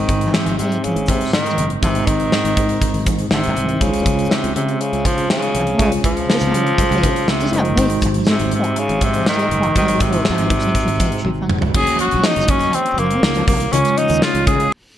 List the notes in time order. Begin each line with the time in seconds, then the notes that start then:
Already playing: G#2 D#3 G#3 C4 D#4 C5
0.09 G#1, kick, closed hi-hat
0.21 closed hi-hat
0.33 C3, snare
0.46 G#1, closed hi-hat
0.58 G#2 C3, closed hi-hat
0.72 closed hi-hat
0.84 C#3, closed hi-hat
0.96 G#1, closed hi-hat
1.08 G#2 C3, kick, closed hi-hat
1.21 closed hi-hat
1.33 D#3, snare
1.46 closed hi-hat
1.58 F#1, closed hi-hat
1.70 closed hi-hat
1.82 G#1 G#2 C3 G#3 C4 D#4 C5, kick, closed hi-hat
1.95 closed hi-hat
2.07 G#1 D#3, kick, closed hi-hat
2.20 closed hi-hat
2.32 snare
2.44 G#1, closed hi-hat
2.57 G#2, kick, closed hi-hat
2.69 closed hi-hat
2.82 kick, closed hi-hat
2.94 G#1, closed hi-hat
3.06 G#2, kick, closed hi-hat
3.19 closed hi-hat
3.31 G#1 C3, snare
3.44 closed hi-hat
3.56 C2, closed hi-hat
3.69 closed hi-hat
3.80 C#2 C#3 G#3 C#4 F4 C5, kick, closed hi-hat
3.94 closed hi-hat
4.06 C#2, kick, closed hi-hat
4.19 closed hi-hat
4.31 C3, snare
4.44 C#2, closed hi-hat
4.56 C3 C#3, closed hi-hat
4.69 closed hi-hat
4.81 C#3, closed hi-hat
4.93 C#2, closed hi-hat
5.05 C#3 F3, kick, closed hi-hat
5.18 closed hi-hat
5.30 C#3, snare
5.42 closed hi-hat
5.55 C2, closed hi-hat
5.67 closed hi-hat
5.78 C#2 C#3 G#3 C#4 F4 G#4, kick, closed hi-hat
5.92 closed hi-hat
6.04 C#2 F3, kick, closed hi-hat
6.17 closed hi-hat
6.30 snare
6.41 C#2, closed hi-hat
6.53 C#3, closed hi-hat
6.67 closed hi-hat
6.78 kick, closed hi-hat
6.91 C#2, closed hi-hat
7.03 C#3, kick, closed hi-hat
7.16 closed hi-hat
7.28 C#2 C3, snare
7.41 closed hi-hat
7.52 F#1 D#3 G#3 C#4 F4 C5, closed hi-hat
7.65 closed hi-hat
7.77 G#1 G#2 G#3 D#4 F#4 C5, kick, closed hi-hat
7.90 closed hi-hat
8.02 G#1, kick, closed hi-hat
8.14 closed hi-hat
8.27 C3, snare
8.39 G#1, closed hi-hat
8.51 G#2 C3, closed hi-hat
8.64 closed hi-hat
8.76 C#3, closed hi-hat
8.89 G#1, closed hi-hat
9.01 G#2 C3, kick, closed hi-hat
9.14 closed hi-hat
9.26 D#3, snare
9.39 closed hi-hat
9.51 F#1, closed hi-hat
9.63 closed hi-hat
9.75 G#1 G#2 D#3 G#3 D#4 F#4 C5, kick, closed hi-hat
9.88 closed hi-hat
10.00 G#1 C3, kick, closed hi-hat
10.13 closed hi-hat
10.25 snare
10.38 G#1, closed hi-hat
10.50 G#2, kick, closed hi-hat
10.63 closed hi-hat
10.75 kick, closed hi-hat
10.88 G#1, closed hi-hat
11.00 G#2, kick, closed hi-hat
11.12 closed hi-hat
11.25 G#1, high tom
11.49 F1, mid tom
11.62 floor tom
11.73 F#1 A#3 C#4 F#4 G#4 C#5, kick, crash
11.87 closed hi-hat
11.99 F#4, closed hi-hat
12.11 A#1, closed hi-hat
12.24 D#4, snare
12.36 F#1, closed hi-hat
12.48 F#2 C#4, kick, closed hi-hat
12.61 closed hi-hat
12.73 C4, closed hi-hat
12.86 closed hi-hat
12.98 F#1 A#3, closed hi-hat
13.11 closed hi-hat
13.23 C#2, snare
13.36 closed hi-hat
13.47 C2 A#3, kick, open hi-hat
13.60 closed hi-hat
13.72 C#2 C#3 G#3 C#4 F4 C#5, closed hi-hat
13.85 closed hi-hat
13.98 D#4, closed hi-hat
14.10 D#2, closed hi-hat
14.22 F4, snare
14.34 C#2, closed hi-hat
14.47 C#3 G#4, kick, closed hi-hat
14.60 closed hi-hat